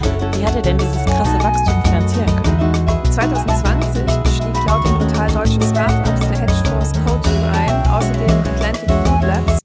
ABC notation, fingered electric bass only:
X:1
M:4/4
L:1/16
Q:1/4=100
K:Bmix
V:1 name="Fingered electric bass" clef=bass
F,,,4 C,,3 F,, B,,,3 F,, F,,3 F,, | E,,4 B,,,3 B,,, B,,,3 B,,, B,,,3 =D,, | D,,4 A,,3 A,, B,,,3 F,, C,,2 D,,2 | [K:E] E,,3 B,,, B,,,3 E, B,,,2 z E,, E,,3 E,, |]